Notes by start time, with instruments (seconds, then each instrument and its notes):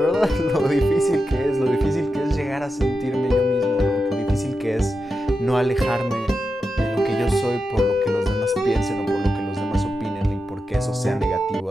Already playing: steel-string acoustic guitar G2 D4 G4 B4
0.14 steel-string acoustic guitar A#4
0.30 steel-string acoustic guitar G2 B4, kick
0.59 steel-string acoustic guitar G4
0.81 steel-string acoustic guitar G2 D4, kick
1.13 steel-string acoustic guitar G4
1.31 steel-string acoustic guitar G2 D4, kick
1.66 steel-string acoustic guitar D4
1.81 steel-string acoustic guitar G2 D4, kick
2.15 steel-string acoustic guitar D4
2.31 steel-string acoustic guitar G2, kick
2.81 steel-string acoustic guitar G2 G4, kick
3.14 steel-string acoustic guitar D4
3.30 steel-string acoustic guitar G2 B4, kick
3.62 steel-string acoustic guitar D4
3.79 steel-string acoustic guitar G2 G4, kick
4.11 steel-string acoustic guitar D5
4.28 steel-string acoustic guitar G2, kick
4.79 steel-string acoustic guitar G2 G4, kick
5.11 steel-string acoustic guitar D4
5.28 steel-string acoustic guitar C3 G4, kick
5.79 steel-string acoustic guitar C3 C5, kick
6.11 steel-string acoustic guitar C#5
6.28 steel-string acoustic guitar C3 C5, kick
6.63 steel-string acoustic guitar C5
6.78 steel-string acoustic guitar C3 E4, kick
6.97 steel-string acoustic guitar G4
7.12 steel-string acoustic guitar E4
7.27 steel-string acoustic guitar G2, kick
7.32 steel-string acoustic guitar G4
7.77 steel-string acoustic guitar G2 B4, kick
8.07 steel-string acoustic guitar A#4
8.26 steel-string acoustic guitar G2 B4, kick
8.56 steel-string acoustic guitar G4
8.75 steel-string acoustic guitar G2 D4, kick
9.07 steel-string acoustic guitar G4
9.24 steel-string acoustic guitar G2 D4, kick
9.57 steel-string acoustic guitar D4
9.74 steel-string acoustic guitar G2 D4, kick
10.05 steel-string acoustic guitar D4
10.21 steel-string acoustic guitar G2, kick
10.74 steel-string acoustic guitar B2, kick
11.04 steel-string acoustic guitar C3
11.21 steel-string acoustic guitar D3 A4, kick
11.54 steel-string acoustic guitar D4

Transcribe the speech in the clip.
verdad lo difícil que es, lo difícil que es llegar a sentirme yo mismo, lo difícil que es no alejarme de lo que yo soy por lo que los demás piensen o por lo que los demás opinen y porque eso sea negativo